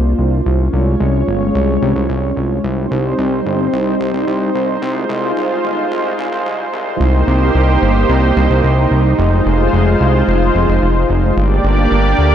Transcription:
Already playing: C2 A#3 D4 F4 C5
0.18 C2
0.46 C2 G#3 C#4 C#5
0.73 C2
1.00 C2
1.28 G1
1.55 C2
1.82 C2
1.96 C2
2.09 C2
2.37 C2
2.64 C2 G3 C4 D#4 C5
2.91 C2
3.18 C2
3.46 G1
3.73 C2
4.00 C2
4.14 C2
4.27 C2
4.55 C2
4.82 C2 G#3 F4
5.09 C2
5.36 C2
5.64 G1
5.91 C2
6.18 C2
6.32 C2
6.46 C2
6.73 C2
7.00 C2 A#3 D#4 G4 C5
7.27 C2
7.55 C2
7.82 G1
8.09 C2
8.36 C2
8.50 C2
8.64 C2
8.91 C2
9.19 F1 G#3 F4 C5
9.46 F1
9.73 F1
10.00 C2
10.28 F1
10.55 F1
10.69 F1
10.82 F1
11.09 F1
11.37 G1 A#3 D4 G4 D5
11.64 G1
11.91 G1
12.18 D2

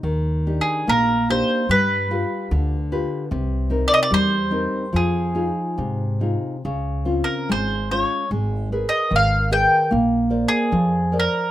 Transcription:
0.03 D#2 D#3
0.47 D4 D#4 G4
0.61 G#4
0.87 A#1 A#3 A#4
1.29 D4 D#4 G4 C5
1.69 G2 G3 B4
2.11 F4 G4 B4
2.51 D2 D3
2.92 F4 G4 B4
3.31 C2 C3
3.70 C4 D#4 A#4
3.88 D5
3.94 D#5
4.03 D5
4.11 E2 G3 C5
4.50 C4 D#4 A#4
4.93 F2 F3 G#4
5.35 D#4 F4 G#4
5.78 G#2 C3
6.21 D#4 F4 G#4
6.65 C#2 C#3
7.05 C4 C#4 F4
7.24 A#4
7.49 G#1 G#3 C5
7.91 C#4 F4 C#5
8.31 G#1 G#3
8.72 G#4 A#4 B4
8.89 D#5
9.10 G#1 D#3
9.16 F5
9.51 G#4 A#4 B4 G5
9.91 A#1 A#3
10.30 A#4 C5 D5
10.48 G#4
10.72 F2 F3
11.12 A#4 C5 D5
11.20 A#4

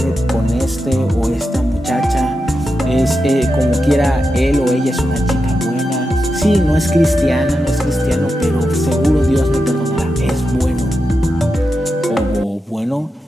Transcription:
Already playing: D3 G3 B4 E5
0.00 E2
0.16 B1, open hi-hat, shaker
0.29 B3, snare, open hi-hat, shaker
0.48 shaker
0.60 E4, kick, open hi-hat, udu, shaker
0.78 open hi-hat, shaker
0.92 G2, open hi-hat, shaker
1.10 E4, kick, shaker
1.23 B1 E4, open hi-hat, shaker
1.41 D5, open hi-hat, shaker
1.54 C3 F3 D4 G5, kick, open hi-hat, shaker
1.73 udu
1.85 G5, open hi-hat, shaker
2.03 F4, kick, open hi-hat, shaker
2.17 C4, open hi-hat, shaker
2.48 D2 D4, open hi-hat, shaker
2.66 A1 A4, open hi-hat, shaker
2.79 C4 E5, snare, open hi-hat, shaker
2.99 shaker
3.10 F2 A4, open hi-hat, shaker
3.29 open hi-hat, shaker
3.42 D2 E5, open hi-hat, shaker
3.49 D5
3.61 shaker
3.73 C4 B4, open hi-hat, shaker
3.87 C5
3.91 D5, open hi-hat, shaker
4.04 C4 D4, kick, open hi-hat, shaker
4.22 udu, shaker
4.36 kick, open hi-hat, shaker
4.54 F4, open hi-hat, shaker
4.67 C4, open hi-hat, shaker
4.86 shaker
4.98 D2 A4, open hi-hat, shaker
5.16 A1, open hi-hat, shaker
5.29 C4, snare, open hi-hat, shaker
5.48 shaker
5.61 F4, open hi-hat, shaker
5.79 open hi-hat, shaker
5.92 open hi-hat, shaker
6.10 F4, kick, shaker
6.23 F4, open hi-hat, shaker
6.42 E2 D5, open hi-hat, shaker
6.55 D3 G3 D4 E4, kick, open hi-hat, shaker
6.73 udu
6.86 D5, open hi-hat, shaker
7.04 E4, kick, open hi-hat, shaker
7.18 B3, open hi-hat, shaker
7.49 E2 D4, open hi-hat, shaker
7.67 B1 A4, open hi-hat, shaker
7.80 B3 C5, snare, open hi-hat, shaker
7.85 B4
7.99 shaker
8.11 G2 A4, open hi-hat, shaker
8.29 open hi-hat, shaker
8.42 E2 A4, open hi-hat, shaker
8.51 G4
8.60 A4, shaker
8.73 B3 G4, open hi-hat, shaker
8.91 D5, open hi-hat, shaker
9.05 B3 D4, kick, open hi-hat, shaker
9.22 udu, shaker
9.36 kick, open hi-hat, shaker
9.54 E4, open hi-hat, shaker
9.67 B3, open hi-hat, shaker
9.86 shaker
9.98 E2 A4, open hi-hat, shaker
10.16 B1, open hi-hat, shaker
10.29 B3, snare, open hi-hat, shaker
10.48 shaker
10.60 B1 E4, kick, open hi-hat, udu, shaker
10.78 open hi-hat, shaker
10.92 open hi-hat, shaker
11.10 E4, kick, high tom, shaker
11.23 E2 E4, open hi-hat, mid tom, shaker
11.41 D5, mid tom, open hi-hat, shaker
11.54 C3 F3 G3 D4 B4 D5, kick, shaker
11.72 open hi-hat
11.86 shaker
12.03 F4, open hi-hat, shaker
12.11 D5
12.17 C4 C5, kick, snare, shaker
12.35 open hi-hat

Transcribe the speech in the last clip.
con este o esta muchacha, es eh, como quiera él o ella es una chica buena, sí, no es cristiana, no es cristiano, pero seguro Dios me perdonará, es bueno. O bueno,